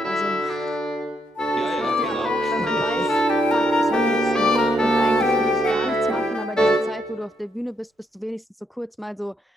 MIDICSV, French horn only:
0, 0, Header, 1, 2, 480
1, 0, Start_track
1, 0, Key_signature, 2, "major"
1, 0, Tempo, 451128
1, 30, Time_signature, 3, 2, 24, 8
1, 1469, Tempo, 426136
1, 5789, Tempo, 448766
1, 9422, End_track
2, 0, Start_track
2, 0, Title_t, "French horn"
2, 0, Program_c, 0, 60
2, 21, Note_on_c, 0, 66, 72
2, 1206, Note_off_c, 0, 66, 0
2, 1465, Note_on_c, 0, 62, 70
2, 1955, Note_on_c, 0, 59, 71
2, 1972, Note_off_c, 0, 62, 0
2, 2437, Note_on_c, 0, 57, 74
2, 2454, Note_off_c, 0, 59, 0
2, 2916, Note_on_c, 0, 62, 85
2, 2933, Note_off_c, 0, 57, 0
2, 3386, Note_off_c, 0, 62, 0
2, 3393, Note_on_c, 0, 62, 96
2, 4323, Note_off_c, 0, 62, 0
2, 4344, Note_on_c, 0, 58, 102
2, 4576, Note_off_c, 0, 58, 0
2, 4587, Note_on_c, 0, 58, 96
2, 5293, Note_off_c, 0, 58, 0
2, 5307, Note_on_c, 0, 58, 95
2, 5791, Note_on_c, 0, 59, 93
2, 5808, Note_off_c, 0, 58, 0
2, 6019, Note_on_c, 0, 57, 83
2, 6035, Note_off_c, 0, 59, 0
2, 6731, Note_on_c, 0, 55, 73
2, 6747, Note_off_c, 0, 57, 0
2, 6985, Note_off_c, 0, 55, 0
2, 7238, Note_on_c, 0, 57, 101
2, 7439, Note_off_c, 0, 57, 0
2, 9422, End_track
0, 0, End_of_file